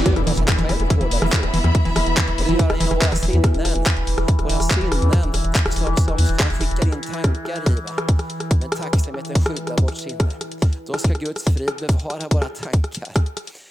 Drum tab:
HH |xxoxxxoxxxoxxxox|xxoxxxoxxxoxxxox|xxoxxxoxxxoxxxox|xxoxxxoxxxoxxxox|
CP |----x-------x---|----x-------x---|----x-------x---|----x-------x---|
SD |-r--r-r-r--r-r-r|--r-r----r-r-r--|r-r-r--r-r-r--r-|r-r--r-r-r--r-r-|
BD |o---o---o---o---|o---o---o---o---|o---o---o---o---|o---o---o---o---|

HH |xxxxxx-xxxxxxxxx|xxxxxx-xxxxxxxxx|xxxxxx-xxxxxxxxx|xxxxxx-xxxxxxxxx|
CP |----------------|----------------|----------------|----------------|
SD |-r--r-r-r--r-r-r|--r-r-r--r-r-r--|r-r-r--r-r-r--r-|r-r--r-r-r--r-r-|
BD |o---o---o---o---|o---o---o---o---|o---o---o---o---|o---o---o---o---|